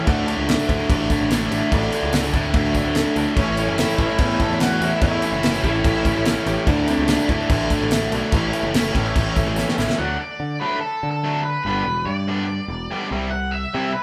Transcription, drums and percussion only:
0.07 kick, crash
0.28 crash
0.49 snare, tambourine, crash
0.59 tambourine
0.69 kick, crash
0.80 tambourine
0.90 kick, crash
1.00 tambourine
1.10 kick, tambourine, crash
1.21 tambourine
1.30 snare, tambourine, crash
1.52 tambourine, crash
1.72 kick, tambourine, crash
1.83 tambourine
1.92 tambourine, crash
2.02 tambourine
2.13 snare, tambourine, crash
2.24 tambourine
2.33 kick, crash
2.45 tambourine
2.54 kick, crash
2.65 tambourine
2.74 kick, tambourine, crash
2.85 tambourine
2.95 snare, tambourine, crash
3.16 tambourine, crash
3.37 kick, crash
3.57 tambourine, crash
3.78 snare, tambourine, crash
3.89 tambourine
3.98 kick, crash
4.10 tambourine
4.18 kick, crash
4.31 tambourine
4.40 kick, crash
4.51 tambourine
4.60 snare, tambourine, crash
4.82 tambourine, crash
5.01 kick, crash
5.22 tambourine, crash
5.43 snare, tambourine, crash
5.54 tambourine
5.64 kick, crash
5.74 tambourine
5.84 kick, crash
5.95 tambourine
6.05 kick, tambourine, crash
6.16 tambourine
6.25 snare, tambourine, crash
6.46 tambourine, crash
6.67 kick, crash
6.88 tambourine, crash
7.08 snare, tambourine, crash
7.19 tambourine
7.29 kick, crash
7.40 tambourine
7.49 kick, crash
7.60 tambourine
7.70 kick, tambourine, crash
7.91 snare, tambourine, crash
8.12 tambourine, crash
8.32 kick, crash
8.53 tambourine, crash
8.74 snare, tambourine, crash
8.84 tambourine
8.95 kick, crash
9.05 tambourine
9.16 kick, tambourine, crash
9.36 kick, tambourine, crash
9.56 snare, tambourine
9.69 snare
9.78 snare, tambourine
9.90 snare

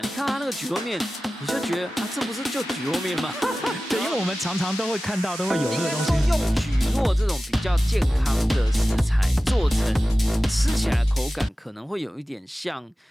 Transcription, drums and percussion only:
0.03 snare, open hi-hat, tambourine, maracas
0.18 closed hi-hat, maracas
0.28 kick, snare, closed hi-hat, tambourine, maracas
0.42 closed hi-hat
0.52 open hi-hat, tambourine, maracas
0.66 closed hi-hat, maracas
0.76 kick, snare, closed hi-hat, tambourine, maracas
0.90 snare
1.00 snare, open hi-hat, tambourine, maracas
1.14 closed hi-hat, maracas
1.24 kick, snare, closed hi-hat, tambourine, maracas
1.49 open hi-hat, tambourine, maracas
1.63 kick, snare, maracas
1.73 kick, closed hi-hat, maracas
1.97 snare, open hi-hat, tambourine, maracas
2.11 closed hi-hat, maracas
2.21 kick, snare, closed hi-hat, tambourine, maracas
2.36 closed hi-hat
2.45 snare, open hi-hat, tambourine, maracas
2.60 closed hi-hat, maracas
2.69 kick, snare, closed hi-hat, tambourine, maracas
2.85 snare
2.94 snare, open hi-hat, tambourine, maracas
3.08 closed hi-hat, maracas
3.18 kick, snare, closed hi-hat, tambourine, maracas
3.33 closed hi-hat
3.42 snare, open hi-hat, tambourine, maracas
3.56 closed hi-hat, maracas
3.66 kick, snare, closed hi-hat, tambourine, maracas
3.90 snare, open hi-hat, tambourine, maracas
4.05 closed hi-hat, maracas
6.08 kick, closed hi-hat, tambourine, crash, maracas
6.23 closed hi-hat
6.32 open hi-hat, tambourine, maracas
6.47 closed hi-hat, maracas
6.56 kick, snare, closed hi-hat, tambourine, maracas
6.71 snare
6.80 snare, open hi-hat, tambourine, maracas
6.95 closed hi-hat, maracas
7.05 kick, closed hi-hat, tambourine, maracas
7.19 closed hi-hat
7.29 open hi-hat, tambourine, maracas
7.44 closed hi-hat, maracas
7.53 kick, snare, closed hi-hat, tambourine, maracas
7.78 open hi-hat, tambourine, maracas
7.92 closed hi-hat, maracas
8.02 kick, closed hi-hat, tambourine, maracas
8.16 closed hi-hat
8.26 open hi-hat, tambourine, maracas
8.40 closed hi-hat, maracas
8.50 kick, snare, closed hi-hat, tambourine, maracas
8.65 snare
8.74 open hi-hat, tambourine, maracas
8.89 closed hi-hat, maracas
8.98 kick, closed hi-hat, tambourine, maracas
9.22 open hi-hat, tambourine, maracas
9.37 kick, closed hi-hat, maracas
9.47 kick, snare, closed hi-hat, maracas
9.71 open hi-hat, tambourine, maracas
9.86 closed hi-hat, maracas
9.95 kick, closed hi-hat, tambourine, maracas
10.10 closed hi-hat
10.19 open hi-hat, tambourine, maracas
10.34 closed hi-hat, maracas
10.44 kick, snare, closed hi-hat, tambourine, maracas
10.58 snare
10.67 snare, open hi-hat, tambourine, maracas
10.82 closed hi-hat, maracas
10.92 kick, closed hi-hat, tambourine, maracas
11.07 closed hi-hat
11.16 open hi-hat, tambourine, maracas
11.31 closed hi-hat, maracas
11.40 kick, snare, closed hi-hat, tambourine, maracas

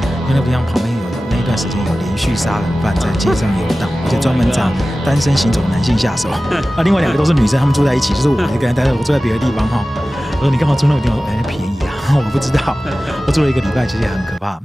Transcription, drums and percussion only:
0.02 kick, floor tom, tambourine
0.76 snare, floor tom, tambourine
1.13 mid tom, tambourine
1.31 kick
1.49 floor tom
1.86 floor tom, tambourine
2.23 kick, tambourine
2.41 floor tom
2.96 kick, floor tom, tambourine
3.15 kick
3.33 kick, tambourine
3.69 snare, floor tom, tambourine
4.06 mid tom, tambourine
4.43 kick, floor tom
4.80 kick, floor tom
5.16 tambourine
5.35 floor tom
5.53 kick, mid tom, tambourine
5.89 kick, floor tom
6.44 floor tom
6.63 kick
7.00 floor tom
7.19 floor tom
7.37 kick, floor tom
7.74 floor tom
8.11 kick, floor tom
8.48 floor tom
8.85 kick, floor tom
9.41 floor tom
9.59 kick
9.96 floor tom
10.14 floor tom
10.32 kick, floor tom
10.70 floor tom
11.07 kick, floor tom
11.44 floor tom
11.80 kick, floor tom
12.37 floor tom
12.55 kick
12.91 floor tom
13.10 floor tom
13.28 kick, floor tom
13.65 floor tom
14.02 kick, floor tom

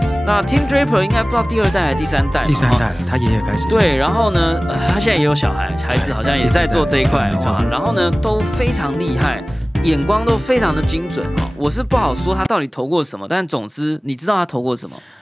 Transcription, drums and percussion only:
0.02 kick, closed hi-hat
0.16 closed hi-hat
0.29 closed hi-hat, high conga
0.42 closed hi-hat
0.56 kick, snare, clap, closed hi-hat, muted conga, high conga
0.69 closed hi-hat
0.83 closed hi-hat, low conga
0.96 closed hi-hat, low conga
1.10 kick, closed hi-hat, muted conga
1.23 closed hi-hat
1.37 closed hi-hat, high conga
1.51 closed hi-hat
1.64 kick, snare, clap, closed hi-hat, muted conga, high conga
1.78 closed hi-hat
1.91 closed hi-hat, muted conga, high conga
2.04 closed hi-hat, high conga
2.18 kick, closed hi-hat, muted conga
2.32 closed hi-hat
2.45 closed hi-hat, high conga
2.58 closed hi-hat
2.72 kick, snare, clap, closed hi-hat, high conga
2.85 closed hi-hat
2.99 closed hi-hat, muted conga, low conga
3.13 closed hi-hat, low conga
3.26 kick, closed hi-hat, muted conga
3.40 closed hi-hat
3.53 closed hi-hat, muted conga, high conga
3.67 closed hi-hat
3.80 kick, snare, clap, closed hi-hat, muted conga, high conga
3.94 closed hi-hat
4.07 closed hi-hat, muted conga, high conga
4.21 closed hi-hat, high conga
4.34 kick, closed hi-hat, muted conga
4.49 closed hi-hat
4.61 closed hi-hat, muted conga, high conga
4.75 closed hi-hat
4.89 kick, snare, clap, closed hi-hat, muted conga, high conga
5.02 closed hi-hat
5.15 closed hi-hat, muted conga, low conga
5.29 closed hi-hat, low conga
5.42 kick, closed hi-hat, muted conga
5.56 closed hi-hat
5.69 closed hi-hat, high conga
5.83 closed hi-hat
5.96 kick, snare, clap, closed hi-hat, muted conga, high conga
6.10 closed hi-hat
6.24 closed hi-hat, high conga
6.37 closed hi-hat, high conga
6.50 kick, closed hi-hat, muted conga
6.65 closed hi-hat
6.77 closed hi-hat, high conga
6.91 closed hi-hat
7.05 kick, snare, clap, closed hi-hat, high conga
7.18 closed hi-hat
7.32 closed hi-hat, low conga
7.45 closed hi-hat, low conga
7.59 kick, closed hi-hat
7.72 closed hi-hat
7.86 closed hi-hat, muted conga, high conga
7.99 closed hi-hat
8.13 kick, closed hi-hat, high tom, high conga
8.27 closed hi-hat, mid tom
8.40 closed hi-hat, mid tom, high conga
8.53 closed hi-hat, floor tom, high conga
8.67 kick, closed hi-hat
8.81 closed hi-hat
8.94 closed hi-hat, muted conga, high conga
9.07 closed hi-hat
9.21 kick, snare, clap, closed hi-hat, muted conga, high conga
9.34 closed hi-hat
9.48 closed hi-hat, low conga
9.61 closed hi-hat, low conga
9.75 kick, closed hi-hat
9.88 closed hi-hat
10.02 closed hi-hat, muted conga, high conga
10.16 closed hi-hat
10.29 kick, snare, clap, closed hi-hat, high conga
10.43 closed hi-hat
10.56 closed hi-hat, muted conga, high conga
10.69 closed hi-hat, high conga
10.83 kick, closed hi-hat, muted conga
10.97 closed hi-hat
11.10 closed hi-hat, muted conga, high conga
11.24 closed hi-hat
11.37 kick, snare, clap, closed hi-hat, muted conga, high conga
11.51 closed hi-hat
11.64 closed hi-hat, low conga
11.77 closed hi-hat, low conga
11.92 kick, closed hi-hat
12.05 closed hi-hat
12.18 closed hi-hat, high conga
12.32 closed hi-hat

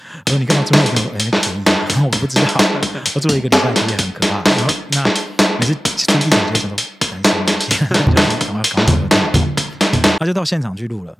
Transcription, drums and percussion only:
0.27 kick, closed hi-hat
0.50 snare, closed hi-hat
0.73 snare, open hi-hat
0.86 closed hi-hat
0.96 kick, closed hi-hat
1.20 closed hi-hat
1.33 snare
1.43 closed hi-hat
1.66 snare, closed hi-hat
1.90 kick, closed hi-hat
2.13 kick, closed hi-hat
2.36 snare, closed hi-hat
2.49 closed hi-hat
2.59 snare, closed hi-hat
2.83 kick, closed hi-hat
3.06 closed hi-hat
3.29 kick, closed hi-hat
3.52 snare, closed hi-hat
3.76 snare, closed hi-hat
3.88 closed hi-hat
3.99 kick, closed hi-hat
4.22 snare, closed hi-hat
4.46 snare, open hi-hat
4.58 closed hi-hat
4.69 kick, closed hi-hat
4.92 closed hi-hat
5.05 snare
5.16 closed hi-hat
5.39 snare, closed hi-hat
5.62 kick, closed hi-hat
5.85 kick, closed hi-hat
6.08 snare, closed hi-hat
6.21 closed hi-hat
6.32 snare, closed hi-hat
6.55 kick, closed hi-hat
6.78 closed hi-hat
7.01 kick, closed hi-hat
7.24 snare, closed hi-hat
7.48 snare, closed hi-hat
7.61 closed hi-hat
7.71 kick, closed hi-hat
7.94 snare, closed hi-hat
8.07 high conga, low conga
8.17 snare, open hi-hat
8.30 closed hi-hat
8.41 kick, closed hi-hat
8.64 closed hi-hat
8.77 snare
8.88 closed hi-hat, high conga, low conga
9.11 snare, closed hi-hat
9.34 kick, closed hi-hat, high conga, low conga
9.57 kick, closed hi-hat
9.81 snare, closed hi-hat
9.93 closed hi-hat, high conga, low conga
10.04 snare, closed hi-hat

